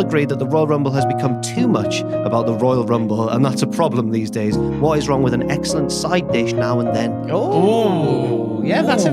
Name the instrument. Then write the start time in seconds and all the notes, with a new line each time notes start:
felt piano
Already playing: A#2 A#3 C#4 C5 C#5 D#5 F5
0.97 A#2 D#5 F#5
1.56 F#3 D#4 F4
1.84 D#5
2.12 D#5
2.42 C#5
2.72 G#2 D#4 C5
3.31 G#3 A#3 C4
4.51 C#2 D#4 F4 A#4
5.12 F3 C#4 D#4
5.39 C5
5.69 F4 G#4 C#5
6.29 A#2 F4 C#5
6.57 D#5
6.86 A#3 C#4 C5 C#5 F5
8.02 G#2 D#4 F4 A#4
8.61 F3 G#3 C4
8.87 C5